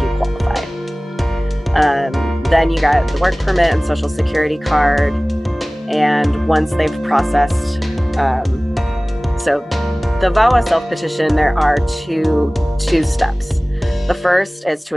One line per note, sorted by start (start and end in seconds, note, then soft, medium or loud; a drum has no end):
0.00 0.33 G1 loud
0.00 3.68 D3 medium
0.00 3.68 G3 medium
0.00 3.68 F4 medium
0.00 3.68 A#4 medium
0.25 closed hi-hat soft
0.40 0.53 F1 loud
0.40 0.57 G3 medium
0.40 0.57 F4 medium
0.40 0.57 A#4 medium
0.40 kick loud
0.56 cross-stick medium
0.56 snare loud
0.56 clap medium
0.56 closed hi-hat medium
0.88 closed hi-hat medium
1.19 1.59 G1 loud
1.19 1.36 G3 loud
1.19 1.36 F4 medium
1.19 1.36 A#4 loud
1.19 kick loud
1.19 closed hi-hat medium
1.51 closed hi-hat medium
1.66 1.80 G1 loud
1.66 1.83 G3 medium
1.66 1.83 F4 medium
1.66 1.83 A#4 medium
1.66 kick loud
1.82 closed hi-hat medium
2.13 2.40 D2 loud
2.13 2.30 G3 medium
2.13 2.31 F4 medium
2.13 2.31 A#4 medium
2.13 closed hi-hat medium
2.45 2.85 G1 loud
2.45 2.62 G3 medium
2.45 2.62 F4 medium
2.45 2.62 A#4 loud
2.45 kick loud
2.45 closed hi-hat medium
2.77 snare loud
2.77 clap medium
2.77 closed hi-hat soft
2.92 3.33 G1 medium
2.92 3.09 G3 medium
2.92 3.10 F4 medium
2.92 3.10 A#4 medium
2.92 kick medium
3.08 snare medium
3.08 closed hi-hat medium
3.16 snare medium
3.24 snare medium
3.32 snare medium
3.40 3.67 G1 medium
3.40 snare medium
3.40 closed hi-hat medium
3.48 snare medium
3.56 snare loud
3.64 snare loud
3.71 4.12 D2 loud
3.71 13.78 D3 medium
3.71 3.88 F3 medium
3.71 8.73 A3 medium
3.71 3.88 D4 medium
3.71 13.78 F4 medium
3.71 8.73 C5 medium
3.71 3.89 C5 loud
3.71 kick loud
3.71 closed hi-hat medium
4.03 closed hi-hat medium
4.19 4.32 D2 loud
4.19 4.36 F3 medium
4.19 4.36 D4 medium
4.19 4.36 C5 medium
4.19 kick loud
4.35 closed hi-hat medium
4.66 4.93 A1 medium
4.66 4.83 F3 medium
4.66 4.83 D4 medium
4.66 4.83 C5 medium
4.66 snare loud
4.66 clap medium
4.66 closed hi-hat soft
4.98 5.38 D2 loud
4.98 5.15 F3 medium
4.98 5.15 D4 medium
4.98 5.15 C5 loud
4.98 kick medium
4.98 closed hi-hat medium
5.30 closed hi-hat soft
5.45 5.59 C2 medium
5.45 5.62 F3 medium
5.45 5.62 D4 medium
5.45 5.62 C5 medium
5.45 kick medium
5.61 cross-stick loud
5.61 snare loud
5.61 clap medium
5.61 closed hi-hat medium
5.93 closed hi-hat medium
6.24 6.64 D2 loud
6.24 6.41 F3 loud
6.24 6.41 D4 medium
6.24 6.41 C5 loud
6.24 kick loud
6.24 closed hi-hat medium
6.56 closed hi-hat medium
6.71 6.85 D2 loud
6.71 6.88 F3 medium
6.71 6.89 D4 medium
6.71 6.89 C5 medium
6.87 closed hi-hat medium
7.19 7.46 A1 medium
7.19 7.36 F3 medium
7.19 7.36 D4 medium
7.19 7.36 C5 medium
7.19 closed hi-hat soft
7.50 7.91 D2 loud
7.50 7.67 F3 medium
7.50 7.68 D4 medium
7.50 7.68 C5 loud
7.50 kick medium
7.50 closed hi-hat medium
7.82 snare loud
7.82 clap medium
7.82 closed hi-hat soft
7.98 8.38 D2 medium
7.98 8.15 F3 medium
7.98 8.15 D4 medium
7.98 8.15 C5 medium
7.98 kick medium
8.13 cross-stick medium
8.13 closed hi-hat medium
8.45 8.72 D2 medium
8.45 kick medium
8.45 closed hi-hat medium
8.77 9.17 G1 loud
8.77 8.94 G3 medium
8.77 13.78 G3 medium
8.77 8.94 F4 medium
8.77 13.78 A#4 medium
8.77 8.94 A#4 loud
8.77 10.65 F5 loud
8.77 kick loud
8.77 closed hi-hat medium
9.08 closed hi-hat medium
9.24 9.38 G1 loud
9.24 9.41 G3 medium
9.24 9.41 F4 medium
9.24 9.41 A#4 medium
9.24 kick loud
9.40 closed hi-hat medium
9.71 9.98 D2 medium
9.71 9.88 G3 medium
9.71 9.89 F4 medium
9.71 9.89 A#4 medium
9.71 snare loud
9.71 clap medium
9.71 closed hi-hat medium
10.03 10.43 G1 loud
10.03 10.20 G3 medium
10.03 10.20 F4 medium
10.03 10.20 A#4 loud
10.03 kick medium
10.03 closed hi-hat medium
10.35 closed hi-hat soft
10.50 10.64 F1 medium
10.50 10.67 G3 medium
10.50 10.67 F4 medium
10.50 10.68 A#4 medium
10.50 kick medium
10.66 13.47 F5 loud
10.66 cross-stick medium
10.66 snare loud
10.66 clap medium
10.66 closed hi-hat medium
10.98 closed hi-hat medium
11.29 11.70 G1 loud
11.29 11.46 G3 medium
11.29 11.46 F4 medium
11.29 11.46 A#4 loud
11.29 kick loud
11.29 closed hi-hat medium
11.61 closed hi-hat medium
11.77 11.90 G1 loud
11.77 11.94 G3 medium
11.77 11.94 F4 medium
11.77 11.94 A#4 medium
11.77 kick loud
11.93 closed hi-hat medium
12.24 12.51 D2 medium
12.24 12.41 G3 medium
12.24 12.41 F4 medium
12.24 12.41 A#4 medium
12.24 closed hi-hat medium
12.55 12.96 G1 loud
12.55 12.72 G3 medium
12.55 12.73 F4 medium
12.55 12.73 A#4 loud
12.55 kick medium
12.55 closed hi-hat medium
12.88 snare loud
12.88 clap medium
12.88 closed hi-hat soft
13.03 13.43 G1 medium
13.03 13.20 G3 medium
13.03 13.20 F4 medium
13.03 13.20 A#4 medium
13.03 kick loud
13.19 snare medium
13.19 closed hi-hat medium
13.51 13.77 G1 loud
13.51 kick medium
13.51 closed hi-hat medium
13.82 14.12 G1 loud
13.82 14.11 D3 medium
13.82 14.05 G3 medium
13.82 14.11 G3 medium
13.82 14.06 F4 medium
13.82 14.12 F4 medium
13.82 14.11 A#4 medium
13.82 14.06 A#4 loud
13.82 14.12 D5 medium
13.82 kick loud
13.82 crash medium